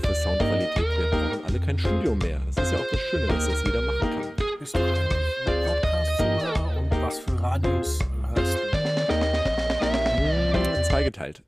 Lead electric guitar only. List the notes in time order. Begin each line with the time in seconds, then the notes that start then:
0.04 D5
0.41 D#5
0.78 A#4
2.58 C5
3.31 A#4
4.41 G#4
4.77 C5
5.48 D5
5.84 D#5
8.39 C5
8.74 D5
9.10 D#5
9.83 E5
10.33 D5
10.56 D5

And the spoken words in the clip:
für Soundqualität. Wir brauchen alle kein Studio mehr. Das ist ja auch das Schöne, dass das jeder machen kann. Bist du eigentlich ein Podcast-Zuhörer und was für Radios hörst du? Mm, zweigeteilt.